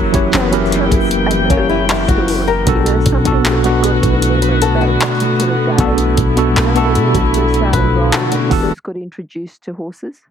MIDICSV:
0, 0, Header, 1, 6, 480
1, 0, Start_track
1, 0, Tempo, 779221
1, 1644, Time_signature, 4, 2, 24, 8
1, 5390, End_track
2, 0, Start_track
2, 0, Title_t, "Nylon-string guitar"
2, 0, Program_c, 0, 24
2, 924, Note_on_c, 0, 61, 80
2, 928, Note_on_c, 0, 58, 67
2, 1038, Note_off_c, 0, 61, 0
2, 1040, Note_off_c, 0, 58, 0
2, 1044, Note_on_c, 0, 64, 76
2, 1048, Note_on_c, 0, 61, 66
2, 1158, Note_off_c, 0, 64, 0
2, 1160, Note_off_c, 0, 61, 0
2, 1163, Note_on_c, 0, 67, 85
2, 1167, Note_on_c, 0, 64, 74
2, 1278, Note_off_c, 0, 67, 0
2, 1280, Note_off_c, 0, 64, 0
2, 1284, Note_on_c, 0, 66, 78
2, 1512, Note_off_c, 0, 66, 0
2, 1525, Note_on_c, 0, 70, 76
2, 1528, Note_on_c, 0, 67, 69
2, 1752, Note_off_c, 0, 70, 0
2, 1754, Note_off_c, 0, 67, 0
2, 2723, Note_on_c, 0, 71, 74
2, 2838, Note_off_c, 0, 71, 0
2, 2844, Note_on_c, 0, 69, 92
2, 2847, Note_on_c, 0, 66, 76
2, 2956, Note_off_c, 0, 66, 0
2, 2958, Note_off_c, 0, 69, 0
2, 2963, Note_on_c, 0, 66, 76
2, 2967, Note_on_c, 0, 62, 67
2, 3659, Note_off_c, 0, 66, 0
2, 3661, Note_off_c, 0, 62, 0
2, 4762, Note_on_c, 0, 71, 84
2, 4991, Note_off_c, 0, 71, 0
2, 5003, Note_on_c, 0, 69, 90
2, 5007, Note_on_c, 0, 66, 75
2, 5115, Note_off_c, 0, 66, 0
2, 5117, Note_off_c, 0, 69, 0
2, 5123, Note_on_c, 0, 66, 81
2, 5126, Note_on_c, 0, 62, 70
2, 5351, Note_off_c, 0, 66, 0
2, 5353, Note_off_c, 0, 62, 0
2, 5390, End_track
3, 0, Start_track
3, 0, Title_t, "Tine electric piano"
3, 0, Program_c, 1, 4
3, 0, Control_c, 1, 64, 127
3, 0, Note_on_c, 1, 54, 92
3, 0, Note_on_c, 1, 61, 85
3, 0, Note_on_c, 1, 64, 89
3, 0, Note_on_c, 1, 67, 86
3, 0, Note_on_c, 1, 70, 103
3, 0, Note_on_c, 1, 76, 61
3, 76, Note_off_c, 1, 54, 0
3, 76, Note_on_c, 1, 54, 89
3, 81, Note_off_c, 1, 61, 0
3, 81, Note_on_c, 1, 61, 75
3, 84, Note_off_c, 1, 64, 0
3, 84, Note_on_c, 1, 64, 77
3, 89, Note_off_c, 1, 67, 0
3, 89, Note_on_c, 1, 67, 77
3, 94, Note_on_c, 1, 73, 93
3, 269, Note_off_c, 1, 54, 0
3, 272, Note_off_c, 1, 61, 0
3, 274, Note_off_c, 1, 64, 0
3, 276, Note_off_c, 1, 67, 0
3, 278, Note_off_c, 1, 73, 0
3, 316, Note_on_c, 1, 54, 88
3, 320, Note_on_c, 1, 61, 79
3, 325, Note_on_c, 1, 64, 77
3, 328, Note_on_c, 1, 67, 81
3, 332, Note_off_c, 1, 70, 0
3, 332, Note_on_c, 1, 70, 98
3, 1078, Note_off_c, 1, 54, 0
3, 1080, Note_off_c, 1, 61, 0
3, 1082, Note_off_c, 1, 64, 0
3, 1084, Note_off_c, 1, 67, 0
3, 1086, Note_off_c, 1, 70, 0
3, 1638, Note_on_c, 1, 47, 85
3, 1642, Note_on_c, 1, 59, 84
3, 1646, Note_on_c, 1, 62, 81
3, 1651, Note_on_c, 1, 66, 82
3, 1652, Control_c, 1, 64, 0
3, 1655, Note_on_c, 1, 69, 99
3, 1656, Note_off_c, 1, 76, 0
3, 1772, Control_c, 1, 64, 127
3, 1925, Note_off_c, 1, 47, 0
3, 1927, Note_off_c, 1, 59, 0
3, 1929, Note_off_c, 1, 62, 0
3, 1932, Note_off_c, 1, 66, 0
3, 1934, Note_off_c, 1, 69, 0
3, 1999, Note_on_c, 1, 47, 82
3, 2003, Note_on_c, 1, 59, 79
3, 2007, Note_on_c, 1, 62, 77
3, 2011, Note_on_c, 1, 66, 80
3, 2015, Note_on_c, 1, 69, 92
3, 2191, Note_off_c, 1, 47, 0
3, 2193, Note_off_c, 1, 59, 0
3, 2195, Note_off_c, 1, 62, 0
3, 2197, Note_off_c, 1, 66, 0
3, 2199, Note_off_c, 1, 69, 0
3, 2240, Note_on_c, 1, 47, 88
3, 2244, Note_on_c, 1, 59, 79
3, 2249, Note_on_c, 1, 62, 77
3, 2252, Note_on_c, 1, 66, 83
3, 2256, Note_on_c, 1, 71, 96
3, 3000, Note_off_c, 1, 47, 0
3, 3002, Note_off_c, 1, 59, 0
3, 3004, Note_off_c, 1, 62, 0
3, 3006, Note_off_c, 1, 66, 0
3, 3008, Note_off_c, 1, 71, 0
3, 3558, Note_on_c, 1, 47, 89
3, 3562, Note_on_c, 1, 59, 79
3, 3566, Note_on_c, 1, 62, 78
3, 3570, Note_on_c, 1, 66, 82
3, 3574, Note_on_c, 1, 69, 98
3, 3845, Note_off_c, 1, 47, 0
3, 3847, Note_off_c, 1, 59, 0
3, 3849, Note_off_c, 1, 62, 0
3, 3851, Note_off_c, 1, 66, 0
3, 3853, Note_off_c, 1, 69, 0
3, 3916, Note_on_c, 1, 47, 84
3, 3921, Note_on_c, 1, 59, 76
3, 3925, Note_on_c, 1, 62, 75
3, 3928, Note_on_c, 1, 66, 79
3, 3933, Note_on_c, 1, 69, 90
3, 4109, Note_off_c, 1, 47, 0
3, 4112, Note_off_c, 1, 59, 0
3, 4114, Note_off_c, 1, 62, 0
3, 4116, Note_off_c, 1, 66, 0
3, 4118, Note_off_c, 1, 69, 0
3, 4156, Note_on_c, 1, 47, 83
3, 4160, Note_on_c, 1, 59, 81
3, 4164, Note_on_c, 1, 62, 82
3, 4168, Note_on_c, 1, 66, 83
3, 4173, Note_on_c, 1, 69, 99
3, 4918, Note_off_c, 1, 47, 0
3, 4920, Note_off_c, 1, 59, 0
3, 4922, Note_off_c, 1, 62, 0
3, 4924, Note_off_c, 1, 66, 0
3, 4926, Note_off_c, 1, 69, 0
3, 5235, Note_on_c, 1, 52, 93
3, 5239, Note_on_c, 1, 59, 88
3, 5242, Note_on_c, 1, 62, 86
3, 5246, Note_on_c, 1, 66, 84
3, 5249, Note_on_c, 1, 67, 83
3, 5252, Note_on_c, 1, 69, 103
3, 5253, Control_c, 1, 64, 0
3, 5345, Control_c, 1, 64, 127
3, 5390, Note_off_c, 1, 52, 0
3, 5390, Note_off_c, 1, 59, 0
3, 5390, Note_off_c, 1, 62, 0
3, 5390, Note_off_c, 1, 66, 0
3, 5390, Note_off_c, 1, 67, 0
3, 5390, Note_off_c, 1, 69, 0
3, 5390, End_track
4, 0, Start_track
4, 0, Title_t, "String section"
4, 0, Program_c, 2, 48
4, 0, Note_on_c, 2, 52, 85
4, 0, Note_on_c, 2, 54, 94
4, 0, Note_on_c, 2, 58, 78
4, 0, Note_on_c, 2, 59, 73
4, 435, Note_off_c, 2, 54, 0
4, 445, Note_on_c, 2, 79, 84
4, 1619, Note_off_c, 2, 59, 0
4, 1623, Note_off_c, 2, 52, 0
4, 1623, Note_off_c, 2, 58, 0
4, 1633, Note_off_c, 2, 79, 0
4, 1642, Note_on_c, 2, 66, 89
4, 1643, Note_on_c, 2, 50, 78
4, 1643, Note_on_c, 2, 57, 73
4, 1643, Note_on_c, 2, 59, 73
4, 3544, Note_off_c, 2, 66, 0
4, 3563, Note_on_c, 2, 64, 92
4, 5219, Note_off_c, 2, 59, 0
4, 5227, Note_off_c, 2, 64, 0
4, 5243, Note_on_c, 2, 59, 76
4, 5245, Note_on_c, 2, 78, 93
4, 5390, Note_off_c, 2, 50, 0
4, 5390, Note_off_c, 2, 57, 0
4, 5390, Note_off_c, 2, 59, 0
4, 5390, Note_off_c, 2, 78, 0
4, 5390, End_track
5, 0, Start_track
5, 0, Title_t, "808-style bass"
5, 0, Program_c, 3, 38
5, 0, Note_on_c, 3, 30, 112
5, 197, Note_off_c, 3, 30, 0
5, 207, Note_on_c, 3, 30, 105
5, 551, Note_off_c, 3, 30, 0
5, 565, Note_on_c, 3, 30, 108
5, 910, Note_off_c, 3, 30, 0
5, 925, Note_on_c, 3, 30, 101
5, 1270, Note_off_c, 3, 30, 0
5, 1285, Note_on_c, 3, 30, 104
5, 1630, Note_off_c, 3, 30, 0
5, 1646, Note_on_c, 3, 35, 112
5, 1876, Note_off_c, 3, 35, 0
5, 1887, Note_on_c, 3, 35, 107
5, 2462, Note_off_c, 3, 35, 0
5, 2484, Note_on_c, 3, 35, 101
5, 3060, Note_off_c, 3, 35, 0
5, 3565, Note_on_c, 3, 35, 110
5, 3795, Note_off_c, 3, 35, 0
5, 3807, Note_on_c, 3, 35, 109
5, 4036, Note_off_c, 3, 35, 0
5, 4046, Note_on_c, 3, 35, 106
5, 4286, Note_on_c, 3, 47, 100
5, 4295, Note_off_c, 3, 35, 0
5, 4399, Note_off_c, 3, 47, 0
5, 4403, Note_on_c, 3, 35, 104
5, 4749, Note_off_c, 3, 35, 0
5, 4764, Note_on_c, 3, 35, 101
5, 4995, Note_off_c, 3, 35, 0
5, 5245, Note_on_c, 3, 28, 105
5, 5390, Note_off_c, 3, 28, 0
5, 5390, End_track
6, 0, Start_track
6, 0, Title_t, "Drums"
6, 85, Note_on_c, 9, 36, 96
6, 85, Note_on_c, 9, 42, 58
6, 147, Note_off_c, 9, 36, 0
6, 147, Note_off_c, 9, 42, 0
6, 204, Note_on_c, 9, 42, 71
6, 209, Note_on_c, 9, 39, 123
6, 266, Note_off_c, 9, 42, 0
6, 271, Note_off_c, 9, 39, 0
6, 324, Note_on_c, 9, 42, 48
6, 386, Note_off_c, 9, 42, 0
6, 446, Note_on_c, 9, 42, 67
6, 507, Note_off_c, 9, 42, 0
6, 564, Note_on_c, 9, 36, 96
6, 565, Note_on_c, 9, 42, 59
6, 625, Note_off_c, 9, 36, 0
6, 627, Note_off_c, 9, 42, 0
6, 684, Note_on_c, 9, 42, 69
6, 745, Note_off_c, 9, 42, 0
6, 806, Note_on_c, 9, 42, 44
6, 867, Note_off_c, 9, 42, 0
6, 924, Note_on_c, 9, 36, 86
6, 926, Note_on_c, 9, 42, 62
6, 986, Note_off_c, 9, 36, 0
6, 987, Note_off_c, 9, 42, 0
6, 1164, Note_on_c, 9, 42, 85
6, 1170, Note_on_c, 9, 39, 116
6, 1226, Note_off_c, 9, 42, 0
6, 1231, Note_off_c, 9, 39, 0
6, 1283, Note_on_c, 9, 36, 94
6, 1286, Note_on_c, 9, 42, 55
6, 1345, Note_off_c, 9, 36, 0
6, 1347, Note_off_c, 9, 42, 0
6, 1405, Note_on_c, 9, 46, 67
6, 1467, Note_off_c, 9, 46, 0
6, 1643, Note_on_c, 9, 42, 71
6, 1644, Note_on_c, 9, 36, 127
6, 1705, Note_off_c, 9, 42, 0
6, 1706, Note_off_c, 9, 36, 0
6, 1763, Note_on_c, 9, 42, 55
6, 1825, Note_off_c, 9, 42, 0
6, 1883, Note_on_c, 9, 42, 76
6, 1886, Note_on_c, 9, 36, 102
6, 1945, Note_off_c, 9, 42, 0
6, 1948, Note_off_c, 9, 36, 0
6, 2004, Note_on_c, 9, 36, 103
6, 2004, Note_on_c, 9, 42, 56
6, 2066, Note_off_c, 9, 36, 0
6, 2066, Note_off_c, 9, 42, 0
6, 2124, Note_on_c, 9, 42, 68
6, 2128, Note_on_c, 9, 39, 127
6, 2185, Note_off_c, 9, 42, 0
6, 2190, Note_off_c, 9, 39, 0
6, 2243, Note_on_c, 9, 42, 50
6, 2305, Note_off_c, 9, 42, 0
6, 2363, Note_on_c, 9, 42, 68
6, 2425, Note_off_c, 9, 42, 0
6, 2483, Note_on_c, 9, 36, 97
6, 2484, Note_on_c, 9, 42, 59
6, 2544, Note_off_c, 9, 36, 0
6, 2546, Note_off_c, 9, 42, 0
6, 2601, Note_on_c, 9, 42, 66
6, 2663, Note_off_c, 9, 42, 0
6, 2723, Note_on_c, 9, 42, 45
6, 2785, Note_off_c, 9, 42, 0
6, 2844, Note_on_c, 9, 42, 66
6, 2905, Note_off_c, 9, 42, 0
6, 3083, Note_on_c, 9, 42, 84
6, 3089, Note_on_c, 9, 39, 111
6, 3145, Note_off_c, 9, 42, 0
6, 3150, Note_off_c, 9, 39, 0
6, 3205, Note_on_c, 9, 42, 55
6, 3266, Note_off_c, 9, 42, 0
6, 3325, Note_on_c, 9, 42, 61
6, 3386, Note_off_c, 9, 42, 0
6, 3563, Note_on_c, 9, 36, 121
6, 3563, Note_on_c, 9, 42, 70
6, 3625, Note_off_c, 9, 36, 0
6, 3625, Note_off_c, 9, 42, 0
6, 3683, Note_on_c, 9, 42, 59
6, 3745, Note_off_c, 9, 42, 0
6, 3803, Note_on_c, 9, 42, 78
6, 3805, Note_on_c, 9, 36, 99
6, 3865, Note_off_c, 9, 42, 0
6, 3867, Note_off_c, 9, 36, 0
6, 3924, Note_on_c, 9, 42, 59
6, 3986, Note_off_c, 9, 42, 0
6, 4043, Note_on_c, 9, 42, 70
6, 4048, Note_on_c, 9, 39, 122
6, 4105, Note_off_c, 9, 42, 0
6, 4109, Note_off_c, 9, 39, 0
6, 4162, Note_on_c, 9, 42, 50
6, 4224, Note_off_c, 9, 42, 0
6, 4283, Note_on_c, 9, 42, 69
6, 4345, Note_off_c, 9, 42, 0
6, 4402, Note_on_c, 9, 36, 94
6, 4404, Note_on_c, 9, 42, 56
6, 4463, Note_off_c, 9, 36, 0
6, 4465, Note_off_c, 9, 42, 0
6, 4522, Note_on_c, 9, 42, 68
6, 4583, Note_off_c, 9, 42, 0
6, 4644, Note_on_c, 9, 42, 44
6, 4706, Note_off_c, 9, 42, 0
6, 4762, Note_on_c, 9, 36, 91
6, 4764, Note_on_c, 9, 42, 68
6, 4824, Note_off_c, 9, 36, 0
6, 4826, Note_off_c, 9, 42, 0
6, 5005, Note_on_c, 9, 42, 83
6, 5010, Note_on_c, 9, 39, 118
6, 5066, Note_off_c, 9, 42, 0
6, 5071, Note_off_c, 9, 39, 0
6, 5123, Note_on_c, 9, 42, 56
6, 5185, Note_off_c, 9, 42, 0
6, 5243, Note_on_c, 9, 36, 113
6, 5245, Note_on_c, 9, 46, 64
6, 5305, Note_off_c, 9, 36, 0
6, 5307, Note_off_c, 9, 46, 0
6, 5390, End_track
0, 0, End_of_file